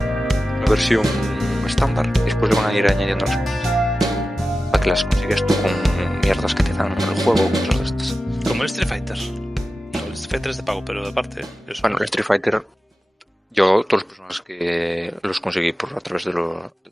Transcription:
Already playing: fingered electric bass A#1, steel-string acoustic guitar C3 A#3 C4, woodwind section D#3 A#3 C4 G4, soft synth lead D#5
0.30 fingered electric bass G1, steel-string acoustic guitar C4, kick, closed hi-hat
0.66 fingered electric bass A#1, steel-string acoustic guitar F4, kick, closed hi-hat
0.85 steel-string acoustic guitar G4
1.03 fingered electric bass C2, steel-string acoustic guitar C4, snare, closed hi-hat
1.22 closed hi-hat
1.40 fingered electric bass A#1, steel-string acoustic guitar A#3, open hi-hat
1.76 fingered electric bass A#1, steel-string acoustic guitar A#2, woodwind section F3 D4, kick, closed hi-hat
2.14 fingered electric bass A#1, steel-string acoustic guitar G#3, soft synth lead A#4, kick, closed hi-hat
2.51 steel-string acoustic guitar D4, soft synth lead C5, snare, closed hi-hat
2.88 fingered electric bass A#1, steel-string acoustic guitar G#3, soft synth lead D5, kick, closed hi-hat
3.26 fingered electric bass C2, steel-string acoustic guitar C4, soft synth lead G5, closed hi-hat
3.46 steel-string acoustic guitar D4
3.63 fingered electric bass A#1, steel-string acoustic guitar G#4, soft synth lead F5, closed hi-hat
4.00 steel-string acoustic guitar D4, snare, closed hi-hat
4.37 fingered electric bass F1, steel-string acoustic guitar G#3, soft synth lead F5, open hi-hat
4.74 fingered electric bass G1, steel-string acoustic guitar G2, woodwind section G3 B3 F4, soft synth lead D#5, kick, closed hi-hat
5.11 steel-string acoustic guitar B3, soft synth lead B4, kick, closed hi-hat
5.29 fingered electric bass G1, closed hi-hat
5.48 steel-string acoustic guitar C4, snare, closed hi-hat
5.67 steel-string acoustic guitar D4
5.85 fingered electric bass F1, steel-string acoustic guitar B3, kick, closed hi-hat
6.23 fingered electric bass D2, steel-string acoustic guitar D4, kick, closed hi-hat
6.60 fingered electric bass F2, steel-string acoustic guitar G#4, kick, closed hi-hat
6.97 fingered electric bass G2, steel-string acoustic guitar D4, snare
7.17 snare
7.34 fingered electric bass F2, steel-string acoustic guitar B3, snare
7.53 snare
7.71 fingered electric bass C2, steel-string acoustic guitar C3, kick, closed hi-hat
8.08 steel-string acoustic guitar A#3, closed hi-hat
8.27 fingered electric bass A#1
8.45 steel-string acoustic guitar D4, snare, closed hi-hat
8.82 fingered electric bass C2, steel-string acoustic guitar A#3, kick, closed hi-hat
9.20 steel-string acoustic guitar F4, closed hi-hat
9.57 steel-string acoustic guitar D4, kick, closed hi-hat
9.94 fingered electric bass D#2, steel-string acoustic guitar F4, snare, closed hi-hat
10.30 fingered electric bass C2, steel-string acoustic guitar C3, kick, open hi-hat
10.68 fingered electric bass C2, steel-string acoustic guitar C3, closed hi-hat
11.05 steel-string acoustic guitar A#3, closed hi-hat
11.42 steel-string acoustic guitar C4, snare, closed hi-hat
11.79 fingered electric bass C2, steel-string acoustic guitar A#3, kick, closed hi-hat
12.16 fingered electric bass C3, steel-string acoustic guitar G4, closed hi-hat
12.53 fingered electric bass C2, steel-string acoustic guitar C4, kick, closed hi-hat
12.90 steel-string acoustic guitar G4, snare, closed hi-hat
13.27 steel-string acoustic guitar A#3, kick, closed hi-hat

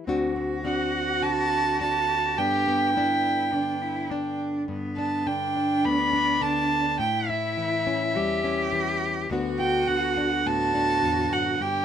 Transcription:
0.07 nylon-string guitar D2 C4 D4 F#4, cello F#4
0.36 nylon-string guitar C4
0.65 nylon-string guitar C4 D4 F#4, fiddle F#5
1.22 nylon-string guitar D3, fiddle A5
1.80 nylon-string guitar D4, fiddle A5
2.37 nylon-string guitar G2 B3 D4, cello G4, fiddle G5
2.68 nylon-string guitar B3
2.95 nylon-string guitar B3 D4, cello E4
3.52 nylon-string guitar D3, cello D4
3.82 cello E4
4.10 cello D4, nylon-string guitar D4
4.68 nylon-string guitar G2, cello B3
4.97 nylon-string guitar D4, fiddle A5
5.26 nylon-string guitar D3, cello D4, fiddle G5
5.56 nylon-string guitar D4
5.84 nylon-string guitar D2 B3, fiddle B5
6.13 nylon-string guitar D4
6.41 nylon-string guitar D3, fiddle A5
6.99 nylon-string guitar A2, cello E4, fiddle G5
7.28 nylon-string guitar E4, fiddle E5
7.57 nylon-string guitar E3
7.87 nylon-string guitar C#4
8.15 nylon-string guitar E2 G3, cello G4
8.44 nylon-string guitar C#4
8.73 nylon-string guitar E3
9.30 nylon-string guitar D2 D3 B3 D4 F#4, cello F#4
9.58 nylon-string guitar F#4, fiddle G5
9.88 nylon-string guitar D3, fiddle F#5
10.17 nylon-string guitar D4
10.46 nylon-string guitar A2 B3, cello F#4, fiddle A5
10.75 nylon-string guitar D4
11.03 nylon-string guitar E2
11.31 nylon-string guitar F#2, fiddle F#5
11.60 nylon-string guitar G2, cello G4, fiddle G5

